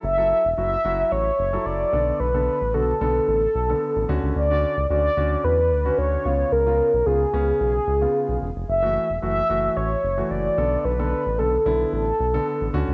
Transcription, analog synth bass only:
\new Staff \with { instrumentName = "Analog synth bass" } { \clef bass \time 4/4 \key b \minor \tempo 4 = 111 fis,,8. e,,16 fis,,8 fis,,8 a,,8 fis,,8 fis,,8 b,,8 | b,,8. a,,16 b,,8 b,,8 a,,8 b,,8 r16 a,,16 d,16 cis,16 | d,8. cis,16 d,8 d,8 e,8 d,8 d,8 cis,8 | cis,8. b,,16 cis,8 cis,8 b,,8 cis,8 r16 b,,16 e,,16 eis,,16 |
fis,,8. e,,16 fis,,8 fis,,8 a,,8 fis,,8 fis,,8 b,,8 | b,,8. a,,16 b,,8 b,,8 a,,8 b,,8 r16 a,,16 d,16 cis,16 | }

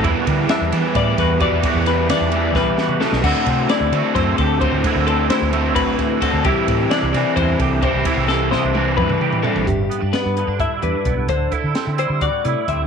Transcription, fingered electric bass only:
\new Staff \with { instrumentName = "Fingered electric bass" } { \clef bass \time 7/8 \key g \major \tempo 4 = 131 e,16 r16 d8 r16 e,16 e16 r16 a,8 e,8. e,16 | r16 e,8. e16 e,8. b,,8 r8. b,,16 | d,16 r16 c8 r16 d,16 d16 r16 fis,8 d,8. d,16 | r16 d,8. d16 d,8. a,,8 r8. d,16 |
c,16 r16 a,8 r16 c,16 c16 r16 e,8 c,8. c,16 | r16 c,8. c16 c,8. g,8 r8. a,,16 | g,,8 r16 g,16 r16 g,8 g,8 r16 e,16 r16 b,,8 | d,8 r16 d16 r16 d8 d8 r16 c16 r16 d,8 | }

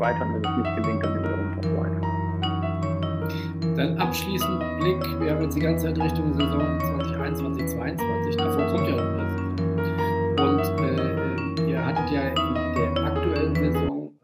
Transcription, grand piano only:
\new Staff \with { instrumentName = "Grand piano" } { \time 5/4 \key fis \mixolydian \tempo 4 = 151 ais''8 r8 fis''8 e''8 r8 dis''8 ais'8 r4. | ais''8 r8 fis''8 e''8 r8 dis''8 ais'8 r4. | gis''8 r8 e''8 dis''8 r8 cis''8 gis'8 r4. | gis''8 r8 e''8 dis''8 r8 cis''8 gis'8 r4. |
ais''8 r8 fis''8 e''8 r8 dis''8 ais'8 r4 ais'8 | ais''8 r8 fis''8 e''8 r8 dis''8 ais'8 r4 ais'8 | gis''8 r8 e''8 dis''8 r8 cis''8 gis'8 r4 gis'8 | }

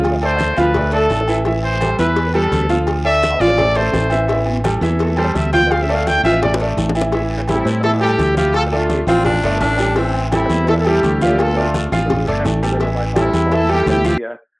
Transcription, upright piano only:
\new Staff \with { instrumentName = "Upright piano" } { \time 4/4 \key a \minor \tempo 4 = 169 <f f' f''>8 <a a' d''>4 <f f' f''>8 <a a' d''>8 <a a' d''>4 <e e' e''>8 | <e e' e''>4 <g g' a'>8 <e e' e''>4 <g g' a'>4 <f f' f''>8~ | <f f' f''>8 <a a' d''>4 <f f' f''>8 <a a' d''>8 <a a' d''>4 <e e' e''>8 | <e e' e''>4 <g g' a'>8 <e e' e''>4 <g g' a'>4 <f f' f''>8~ |
<f f' f''>8 <a a' d''>4 <f f' f''>8 <a a' d''>8 <a a' d''>4 <e e' e''>8 | <e e' e''>4 <g g' a'>4 <e e' e''>8 <g g' a'>4 <f f' f''>8~ | <f f' f''>8 <a a' d''>4 <f f' f''>4 <a a' d''>4 <g g' a'>8 | <e e' e''>4 <g g' a'>4 <e e' e''>8 <g g' a'>4 <f f' f''>8~ |
<f f' f''>8 <a a' d''>4 <f f' f''>4 <a a' d''>4 <g g' a'>8 | <e e' e''>4 <g g' a'>4 <e e' e''>8 <g g' a'>4 <f f' f''>8 | }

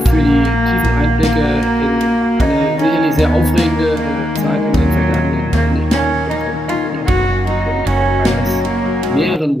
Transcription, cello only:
\new Staff \with { instrumentName = "Cello" } { \time 6/8 \key fis \major \tempo 4. = 51 ais4. ais4. | dis'8 cis'8 b8 ais8 ais8 gis8 | fis4 ais8 cis'8 dis'8 eis'8 | fis'8 dis'8 cis'8 ais8 ais8 gis8 | }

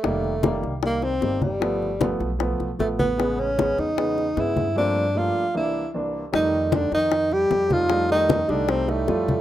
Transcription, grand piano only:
\new Staff \with { instrumentName = "Grand piano" } { \time 4/4 \key f \mixolydian \tempo 4 = 153 <ees g bes>8 r8 <ees g bes>8 r8 <ees g bes>8 r8 <ees g bes>8 r8 | <f a b>8 r8 <f a b>8 r8 <f a b>8 r8 <f a b>8 r8 | <cis gis b>8 r8 <cis gis b>8 r8 <cis gis b>8 r8 <cis gis b>8 r8 | <g, f a bes c'>8 r8 <g, f a bes d'>8 r8 <c, e bes d'>8 r8 <c, e bes d'>8 r8 |
<g a ees'>4. r2 <g a ees'>8 | <g a ees'>8 <g a ees'>8 r8 <g a ees'>8 <g a ees'>8 <g a ees'>8 <g a f'>8 r8 | }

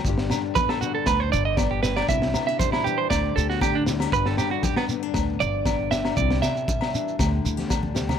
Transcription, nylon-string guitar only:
\new Staff \with { instrumentName = "Nylon-string guitar" } { \time 4/4 \key g \major \tempo 4 = 118 << { <d g'>8 d'8 b8 d'4 d'8 b8 d'8 | e'8 b16 d'16 g8 d'8 g'8 g'8 d'8 e'16 g'16 | g'8 d'4 b16 d'16 b8 d'8 b8 d'8 | e'8 d'8 g8 d'8 g'8 e'16 g'16 d'8 g'8 | } \\ { g,4. d4 g,4. | c4. e8 d4. g8 | g,4. d4 g,4. | c4. e8 d4. g8 | } >> }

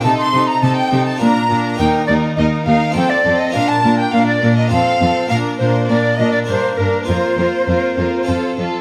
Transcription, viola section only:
\new Staff \with { instrumentName = "Viola section" } { \time 3/4 \key bes \lydian \tempo 4 = 102 ees'8 ees'8 ees'8 ees'8 d'8 d'8 | \key bes \major ees'8 ees'8 ees'8 ees'8 c'8 c'8 | d'8 d'8 d'8 d'8 c'8 c'8 | d'8 d'8 d'8 d'8 d'8 d'8 |
f'8 f'8 f'8 f'8 f'8 f'8 | }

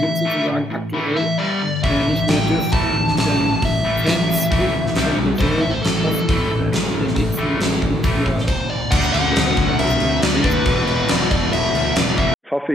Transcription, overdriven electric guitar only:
\new Staff \with { instrumentName = "Overdriven electric guitar" } { \clef bass \time 4/4 \key a \minor \tempo 4 = 136 <a, e>8 <a, e a>8 <a, e>8 <a, e>8 <a, e a>8 <a, e>8 <g, d g>8 <g, d>8 | <a, e a>8 <a, e>8 <a, e>8 <a, e>8 <a, e a>8 <a, e>8 <a, e>8 <a, e>8 | <a, e>8 <a, e a>8 <a, e>8 <a, e>8 <a, e a>8 <a, e>8 <c g c'>8 <c g>8 | <a, e a>8 <a, e>8 <a, e>8 <a, e>8 <a, e a>8 <a, e>8 <a, e>8 <a, e>8 |
<a, e>8 <a, e a>8 <a, e>8 <a, e>8 <a, e a>8 <a, e>8 r4 | <d a d'>2.~ <d a d'>8 <d a d'>8 | <e, b, e>2.~ <e, b, e>8 <e, b, e>8 | }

